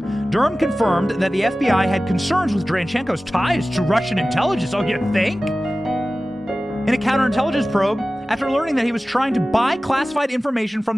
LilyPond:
<<
  \new Staff \with { instrumentName = "Grand piano" } { \time 4/4 \key cis \mixolydian \tempo 4 = 71 << { r8 dis''16 cis''16 b'8. cis''16 fis''4. r8 | r8 dis''16 eis''16 fis''8. eis''8 r16 dis''16 eis''16 fis''8. eis''16~ | eis''16 r16 cis''16 dis''16 cis''8 fis''8 eis''4 fis'8. dis'16 | } \\ { r4 <eis' gis'>4 <ais' cis''>2 | r4 <b' dis''>8. <gis' b'>4~ <gis' b'>16 <b' dis''>8. <gis' cis''>16~ | <gis' cis''>4.~ <gis' cis''>16 r16 <gis' cis''>4 cis'4 | } >> }
  \new Staff \with { instrumentName = "Grand piano" } { \clef bass \time 4/4 \key cis \mixolydian cis,8 gis,8 cis4 <fis,, fis,>8 cis8 ais4 | <b,, b,>8 fis8 b4 <gis,, gis,>8 dis8 b4 | cis,8 gis,8 cis2 gis4 | }
>>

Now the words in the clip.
Durham confirmed that the FBI had concerns with Dranchenko's ties to Russian intelligence. Oh, you think? In a counterintelligence probe, after learning that he was trying to buy classified information from